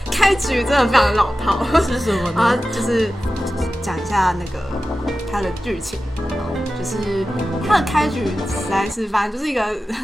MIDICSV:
0, 0, Header, 1, 5, 480
1, 0, Start_track
1, 0, Tempo, 366524
1, 1522, Time_signature, 4, 2, 24, 8
1, 11684, End_track
2, 0, Start_track
2, 0, Title_t, "Hollow-body jazz guitar"
2, 0, Program_c, 0, 26
2, 582, Note_on_c, 0, 69, 75
2, 872, Note_off_c, 0, 69, 0
2, 881, Note_on_c, 0, 71, 89
2, 1042, Note_off_c, 0, 71, 0
2, 1064, Note_on_c, 0, 72, 86
2, 1344, Note_off_c, 0, 72, 0
2, 1349, Note_on_c, 0, 71, 89
2, 1516, Note_off_c, 0, 71, 0
2, 1528, Note_on_c, 0, 69, 73
2, 2262, Note_off_c, 0, 69, 0
2, 2488, Note_on_c, 0, 72, 78
2, 2787, Note_off_c, 0, 72, 0
2, 2787, Note_on_c, 0, 74, 83
2, 2969, Note_off_c, 0, 74, 0
2, 2969, Note_on_c, 0, 76, 90
2, 3278, Note_off_c, 0, 76, 0
2, 3278, Note_on_c, 0, 74, 86
2, 3441, Note_off_c, 0, 74, 0
2, 3471, Note_on_c, 0, 72, 74
2, 4193, Note_off_c, 0, 72, 0
2, 4735, Note_on_c, 0, 70, 86
2, 5171, Note_off_c, 0, 70, 0
2, 5209, Note_on_c, 0, 69, 80
2, 5367, Note_off_c, 0, 69, 0
2, 6656, Note_on_c, 0, 70, 99
2, 7092, Note_off_c, 0, 70, 0
2, 7126, Note_on_c, 0, 69, 87
2, 7225, Note_off_c, 0, 69, 0
2, 8270, Note_on_c, 0, 62, 66
2, 8272, Note_on_c, 0, 74, 80
2, 8555, Note_off_c, 0, 74, 0
2, 8557, Note_off_c, 0, 62, 0
2, 8575, Note_on_c, 0, 60, 73
2, 8585, Note_on_c, 0, 72, 101
2, 8731, Note_off_c, 0, 60, 0
2, 8732, Note_off_c, 0, 72, 0
2, 8760, Note_on_c, 0, 59, 69
2, 8763, Note_on_c, 0, 71, 84
2, 9041, Note_off_c, 0, 71, 0
2, 9042, Note_off_c, 0, 59, 0
2, 9059, Note_on_c, 0, 57, 75
2, 9059, Note_on_c, 0, 69, 80
2, 9211, Note_off_c, 0, 69, 0
2, 9213, Note_off_c, 0, 57, 0
2, 9229, Note_on_c, 0, 67, 71
2, 9235, Note_on_c, 0, 55, 65
2, 9515, Note_off_c, 0, 67, 0
2, 9519, Note_off_c, 0, 55, 0
2, 9532, Note_on_c, 0, 47, 50
2, 9540, Note_on_c, 0, 59, 50
2, 9690, Note_off_c, 0, 47, 0
2, 9691, Note_off_c, 0, 59, 0
2, 9705, Note_on_c, 0, 52, 70
2, 9707, Note_on_c, 0, 64, 68
2, 9992, Note_off_c, 0, 64, 0
2, 9994, Note_off_c, 0, 52, 0
2, 10008, Note_on_c, 0, 67, 92
2, 10009, Note_on_c, 0, 55, 81
2, 10164, Note_off_c, 0, 67, 0
2, 10167, Note_off_c, 0, 55, 0
2, 10189, Note_on_c, 0, 54, 65
2, 10191, Note_on_c, 0, 66, 82
2, 10474, Note_off_c, 0, 66, 0
2, 10476, Note_off_c, 0, 54, 0
2, 10484, Note_on_c, 0, 69, 105
2, 10493, Note_on_c, 0, 57, 85
2, 10583, Note_off_c, 0, 69, 0
2, 10589, Note_off_c, 0, 57, 0
2, 11138, Note_on_c, 0, 53, 50
2, 11146, Note_on_c, 0, 59, 54
2, 11150, Note_on_c, 0, 62, 53
2, 11408, Note_off_c, 0, 53, 0
2, 11412, Note_off_c, 0, 59, 0
2, 11414, Note_off_c, 0, 62, 0
2, 11684, End_track
3, 0, Start_track
3, 0, Title_t, "Tonewheel organ"
3, 0, Program_c, 1, 16
3, 76, Note_on_c, 1, 57, 69
3, 81, Note_on_c, 1, 59, 65
3, 86, Note_on_c, 1, 62, 68
3, 92, Note_on_c, 1, 65, 60
3, 98, Note_on_c, 1, 67, 74
3, 357, Note_off_c, 1, 57, 0
3, 359, Note_off_c, 1, 59, 0
3, 362, Note_off_c, 1, 62, 0
3, 364, Note_off_c, 1, 65, 0
3, 368, Note_off_c, 1, 67, 0
3, 571, Note_on_c, 1, 59, 58
3, 572, Note_on_c, 1, 57, 75
3, 580, Note_on_c, 1, 62, 58
3, 583, Note_on_c, 1, 65, 66
3, 590, Note_on_c, 1, 67, 70
3, 1293, Note_off_c, 1, 59, 0
3, 1294, Note_off_c, 1, 57, 0
3, 1298, Note_off_c, 1, 62, 0
3, 1300, Note_off_c, 1, 65, 0
3, 1303, Note_off_c, 1, 67, 0
3, 1822, Note_on_c, 1, 57, 78
3, 1836, Note_on_c, 1, 59, 60
3, 1842, Note_on_c, 1, 62, 66
3, 1843, Note_on_c, 1, 65, 66
3, 1849, Note_on_c, 1, 69, 80
3, 2444, Note_off_c, 1, 57, 0
3, 2451, Note_off_c, 1, 59, 0
3, 2454, Note_off_c, 1, 62, 0
3, 2454, Note_off_c, 1, 65, 0
3, 2458, Note_off_c, 1, 69, 0
3, 3270, Note_on_c, 1, 57, 63
3, 3282, Note_on_c, 1, 71, 64
3, 3286, Note_on_c, 1, 60, 67
3, 3293, Note_on_c, 1, 64, 60
3, 3299, Note_on_c, 1, 67, 74
3, 3889, Note_off_c, 1, 57, 0
3, 3894, Note_off_c, 1, 71, 0
3, 3896, Note_off_c, 1, 60, 0
3, 3900, Note_off_c, 1, 64, 0
3, 3903, Note_off_c, 1, 67, 0
3, 4235, Note_on_c, 1, 57, 78
3, 4236, Note_on_c, 1, 59, 73
3, 4248, Note_on_c, 1, 60, 77
3, 4255, Note_on_c, 1, 64, 71
3, 4262, Note_on_c, 1, 67, 89
3, 4851, Note_off_c, 1, 57, 0
3, 4852, Note_off_c, 1, 59, 0
3, 4857, Note_off_c, 1, 60, 0
3, 4861, Note_off_c, 1, 64, 0
3, 4865, Note_off_c, 1, 67, 0
3, 6150, Note_on_c, 1, 57, 73
3, 6158, Note_on_c, 1, 60, 81
3, 6165, Note_on_c, 1, 62, 70
3, 6174, Note_on_c, 1, 64, 76
3, 6178, Note_on_c, 1, 66, 86
3, 6768, Note_off_c, 1, 57, 0
3, 6772, Note_off_c, 1, 60, 0
3, 6776, Note_off_c, 1, 62, 0
3, 6780, Note_off_c, 1, 64, 0
3, 6782, Note_off_c, 1, 66, 0
3, 8078, Note_on_c, 1, 56, 74
3, 8089, Note_on_c, 1, 59, 68
3, 8090, Note_on_c, 1, 62, 72
3, 8102, Note_on_c, 1, 64, 64
3, 8102, Note_on_c, 1, 68, 78
3, 8692, Note_off_c, 1, 56, 0
3, 8697, Note_off_c, 1, 59, 0
3, 8698, Note_off_c, 1, 62, 0
3, 8704, Note_off_c, 1, 64, 0
3, 8704, Note_off_c, 1, 68, 0
3, 9518, Note_on_c, 1, 57, 80
3, 9524, Note_on_c, 1, 59, 72
3, 9528, Note_on_c, 1, 60, 68
3, 9535, Note_on_c, 1, 64, 69
3, 9537, Note_on_c, 1, 67, 92
3, 10132, Note_off_c, 1, 57, 0
3, 10134, Note_off_c, 1, 59, 0
3, 10137, Note_off_c, 1, 60, 0
3, 10140, Note_off_c, 1, 64, 0
3, 10141, Note_off_c, 1, 67, 0
3, 10953, Note_on_c, 1, 57, 57
3, 10958, Note_on_c, 1, 59, 51
3, 10962, Note_on_c, 1, 62, 51
3, 10975, Note_on_c, 1, 65, 47
3, 10975, Note_on_c, 1, 69, 65
3, 11166, Note_on_c, 1, 74, 86
3, 11569, Note_off_c, 1, 57, 0
3, 11571, Note_off_c, 1, 59, 0
3, 11573, Note_off_c, 1, 62, 0
3, 11580, Note_off_c, 1, 65, 0
3, 11580, Note_off_c, 1, 69, 0
3, 11592, Note_off_c, 1, 74, 0
3, 11684, End_track
4, 0, Start_track
4, 0, Title_t, "Tonewheel organ"
4, 0, Program_c, 2, 16
4, 79, Note_on_c, 2, 33, 81
4, 546, Note_off_c, 2, 33, 0
4, 554, Note_on_c, 2, 35, 93
4, 1023, Note_off_c, 2, 35, 0
4, 1034, Note_on_c, 2, 36, 85
4, 1504, Note_off_c, 2, 36, 0
4, 1514, Note_on_c, 2, 35, 77
4, 1984, Note_off_c, 2, 35, 0
4, 1993, Note_on_c, 2, 38, 91
4, 2463, Note_off_c, 2, 38, 0
4, 2470, Note_on_c, 2, 40, 92
4, 2942, Note_off_c, 2, 40, 0
4, 2958, Note_on_c, 2, 44, 90
4, 3426, Note_off_c, 2, 44, 0
4, 3434, Note_on_c, 2, 45, 86
4, 3904, Note_off_c, 2, 45, 0
4, 3920, Note_on_c, 2, 43, 92
4, 4388, Note_off_c, 2, 43, 0
4, 4401, Note_on_c, 2, 41, 97
4, 4868, Note_off_c, 2, 41, 0
4, 4882, Note_on_c, 2, 40, 81
4, 5348, Note_off_c, 2, 40, 0
4, 5365, Note_on_c, 2, 38, 84
4, 5830, Note_off_c, 2, 38, 0
4, 5844, Note_on_c, 2, 36, 84
4, 6309, Note_off_c, 2, 36, 0
4, 6327, Note_on_c, 2, 35, 84
4, 6791, Note_off_c, 2, 35, 0
4, 6807, Note_on_c, 2, 33, 78
4, 7271, Note_off_c, 2, 33, 0
4, 7286, Note_on_c, 2, 31, 87
4, 7572, Note_off_c, 2, 31, 0
4, 7589, Note_on_c, 2, 31, 44
4, 7676, Note_off_c, 2, 31, 0
4, 7769, Note_on_c, 2, 35, 104
4, 8232, Note_off_c, 2, 35, 0
4, 8244, Note_on_c, 2, 40, 88
4, 8709, Note_off_c, 2, 40, 0
4, 8726, Note_on_c, 2, 47, 91
4, 9190, Note_off_c, 2, 47, 0
4, 9206, Note_on_c, 2, 45, 77
4, 9670, Note_off_c, 2, 45, 0
4, 9682, Note_on_c, 2, 43, 93
4, 10148, Note_off_c, 2, 43, 0
4, 10156, Note_on_c, 2, 38, 95
4, 10624, Note_off_c, 2, 38, 0
4, 10634, Note_on_c, 2, 42, 94
4, 11104, Note_off_c, 2, 42, 0
4, 11124, Note_on_c, 2, 43, 76
4, 11410, Note_off_c, 2, 43, 0
4, 11428, Note_on_c, 2, 43, 36
4, 11514, Note_off_c, 2, 43, 0
4, 11606, Note_on_c, 2, 36, 85
4, 11684, Note_off_c, 2, 36, 0
4, 11684, End_track
5, 0, Start_track
5, 0, Title_t, "Drums"
5, 74, Note_on_c, 9, 44, 66
5, 74, Note_on_c, 9, 51, 68
5, 78, Note_on_c, 9, 36, 27
5, 205, Note_off_c, 9, 44, 0
5, 205, Note_off_c, 9, 51, 0
5, 209, Note_off_c, 9, 36, 0
5, 389, Note_on_c, 9, 38, 54
5, 520, Note_off_c, 9, 38, 0
5, 552, Note_on_c, 9, 51, 70
5, 557, Note_on_c, 9, 36, 25
5, 683, Note_off_c, 9, 51, 0
5, 688, Note_off_c, 9, 36, 0
5, 1030, Note_on_c, 9, 44, 51
5, 1030, Note_on_c, 9, 51, 71
5, 1037, Note_on_c, 9, 36, 25
5, 1161, Note_off_c, 9, 44, 0
5, 1161, Note_off_c, 9, 51, 0
5, 1168, Note_off_c, 9, 36, 0
5, 1337, Note_on_c, 9, 51, 49
5, 1344, Note_on_c, 9, 36, 70
5, 1468, Note_off_c, 9, 51, 0
5, 1475, Note_off_c, 9, 36, 0
5, 1505, Note_on_c, 9, 51, 63
5, 1516, Note_on_c, 9, 36, 23
5, 1636, Note_off_c, 9, 51, 0
5, 1647, Note_off_c, 9, 36, 0
5, 1984, Note_on_c, 9, 44, 50
5, 1984, Note_on_c, 9, 51, 70
5, 1995, Note_on_c, 9, 36, 28
5, 2115, Note_off_c, 9, 44, 0
5, 2115, Note_off_c, 9, 51, 0
5, 2126, Note_off_c, 9, 36, 0
5, 2299, Note_on_c, 9, 51, 53
5, 2304, Note_on_c, 9, 36, 69
5, 2430, Note_off_c, 9, 51, 0
5, 2435, Note_off_c, 9, 36, 0
5, 2463, Note_on_c, 9, 51, 58
5, 2475, Note_on_c, 9, 36, 27
5, 2594, Note_off_c, 9, 51, 0
5, 2606, Note_off_c, 9, 36, 0
5, 2951, Note_on_c, 9, 44, 55
5, 2951, Note_on_c, 9, 51, 70
5, 2958, Note_on_c, 9, 36, 19
5, 3082, Note_off_c, 9, 44, 0
5, 3082, Note_off_c, 9, 51, 0
5, 3089, Note_off_c, 9, 36, 0
5, 3267, Note_on_c, 9, 51, 47
5, 3398, Note_off_c, 9, 51, 0
5, 3435, Note_on_c, 9, 51, 66
5, 3440, Note_on_c, 9, 36, 24
5, 3566, Note_off_c, 9, 51, 0
5, 3571, Note_off_c, 9, 36, 0
5, 3919, Note_on_c, 9, 44, 64
5, 3919, Note_on_c, 9, 51, 74
5, 3923, Note_on_c, 9, 36, 26
5, 3925, Note_on_c, 9, 38, 37
5, 4050, Note_off_c, 9, 44, 0
5, 4050, Note_off_c, 9, 51, 0
5, 4054, Note_off_c, 9, 36, 0
5, 4056, Note_off_c, 9, 38, 0
5, 4232, Note_on_c, 9, 51, 54
5, 4234, Note_on_c, 9, 36, 65
5, 4363, Note_off_c, 9, 51, 0
5, 4365, Note_off_c, 9, 36, 0
5, 4403, Note_on_c, 9, 51, 64
5, 4405, Note_on_c, 9, 36, 25
5, 4410, Note_on_c, 9, 38, 38
5, 4534, Note_off_c, 9, 51, 0
5, 4536, Note_off_c, 9, 36, 0
5, 4541, Note_off_c, 9, 38, 0
5, 4715, Note_on_c, 9, 36, 65
5, 4846, Note_off_c, 9, 36, 0
5, 4887, Note_on_c, 9, 44, 54
5, 4887, Note_on_c, 9, 51, 78
5, 4888, Note_on_c, 9, 36, 23
5, 5018, Note_off_c, 9, 44, 0
5, 5018, Note_off_c, 9, 51, 0
5, 5019, Note_off_c, 9, 36, 0
5, 5197, Note_on_c, 9, 38, 57
5, 5328, Note_off_c, 9, 38, 0
5, 5364, Note_on_c, 9, 51, 63
5, 5369, Note_on_c, 9, 36, 22
5, 5495, Note_off_c, 9, 51, 0
5, 5500, Note_off_c, 9, 36, 0
5, 5845, Note_on_c, 9, 44, 54
5, 5845, Note_on_c, 9, 51, 68
5, 5849, Note_on_c, 9, 36, 20
5, 5976, Note_off_c, 9, 44, 0
5, 5976, Note_off_c, 9, 51, 0
5, 5980, Note_off_c, 9, 36, 0
5, 6323, Note_on_c, 9, 51, 61
5, 6328, Note_on_c, 9, 36, 26
5, 6454, Note_off_c, 9, 51, 0
5, 6459, Note_off_c, 9, 36, 0
5, 6637, Note_on_c, 9, 38, 63
5, 6768, Note_off_c, 9, 38, 0
5, 6799, Note_on_c, 9, 44, 69
5, 6799, Note_on_c, 9, 51, 71
5, 6807, Note_on_c, 9, 36, 20
5, 6930, Note_off_c, 9, 44, 0
5, 6930, Note_off_c, 9, 51, 0
5, 6938, Note_off_c, 9, 36, 0
5, 7109, Note_on_c, 9, 51, 47
5, 7240, Note_off_c, 9, 51, 0
5, 7286, Note_on_c, 9, 51, 70
5, 7288, Note_on_c, 9, 36, 20
5, 7417, Note_off_c, 9, 51, 0
5, 7419, Note_off_c, 9, 36, 0
5, 7761, Note_on_c, 9, 44, 52
5, 7761, Note_on_c, 9, 51, 70
5, 7768, Note_on_c, 9, 36, 20
5, 7892, Note_off_c, 9, 44, 0
5, 7892, Note_off_c, 9, 51, 0
5, 7898, Note_off_c, 9, 36, 0
5, 8072, Note_on_c, 9, 51, 58
5, 8203, Note_off_c, 9, 51, 0
5, 8243, Note_on_c, 9, 51, 65
5, 8247, Note_on_c, 9, 36, 20
5, 8374, Note_off_c, 9, 51, 0
5, 8378, Note_off_c, 9, 36, 0
5, 8722, Note_on_c, 9, 44, 55
5, 8722, Note_on_c, 9, 51, 75
5, 8726, Note_on_c, 9, 36, 22
5, 8853, Note_off_c, 9, 44, 0
5, 8853, Note_off_c, 9, 51, 0
5, 8857, Note_off_c, 9, 36, 0
5, 9033, Note_on_c, 9, 51, 46
5, 9164, Note_off_c, 9, 51, 0
5, 9202, Note_on_c, 9, 51, 71
5, 9206, Note_on_c, 9, 36, 29
5, 9333, Note_off_c, 9, 51, 0
5, 9337, Note_off_c, 9, 36, 0
5, 9677, Note_on_c, 9, 44, 63
5, 9677, Note_on_c, 9, 51, 72
5, 9683, Note_on_c, 9, 36, 21
5, 9808, Note_off_c, 9, 44, 0
5, 9808, Note_off_c, 9, 51, 0
5, 9814, Note_off_c, 9, 36, 0
5, 9841, Note_on_c, 9, 38, 31
5, 9972, Note_off_c, 9, 38, 0
5, 10004, Note_on_c, 9, 38, 52
5, 10135, Note_off_c, 9, 38, 0
5, 10162, Note_on_c, 9, 48, 51
5, 10293, Note_off_c, 9, 48, 0
5, 10327, Note_on_c, 9, 48, 60
5, 10458, Note_off_c, 9, 48, 0
5, 10483, Note_on_c, 9, 48, 80
5, 10614, Note_off_c, 9, 48, 0
5, 10635, Note_on_c, 9, 44, 58
5, 10642, Note_on_c, 9, 38, 64
5, 10766, Note_off_c, 9, 44, 0
5, 10773, Note_off_c, 9, 38, 0
5, 10805, Note_on_c, 9, 38, 89
5, 10936, Note_off_c, 9, 38, 0
5, 10963, Note_on_c, 9, 38, 83
5, 11094, Note_off_c, 9, 38, 0
5, 11123, Note_on_c, 9, 36, 63
5, 11127, Note_on_c, 9, 49, 67
5, 11254, Note_off_c, 9, 36, 0
5, 11258, Note_off_c, 9, 49, 0
5, 11284, Note_on_c, 9, 38, 27
5, 11415, Note_off_c, 9, 38, 0
5, 11449, Note_on_c, 9, 38, 42
5, 11579, Note_off_c, 9, 38, 0
5, 11602, Note_on_c, 9, 44, 59
5, 11602, Note_on_c, 9, 51, 69
5, 11604, Note_on_c, 9, 36, 17
5, 11684, Note_off_c, 9, 36, 0
5, 11684, Note_off_c, 9, 44, 0
5, 11684, Note_off_c, 9, 51, 0
5, 11684, End_track
0, 0, End_of_file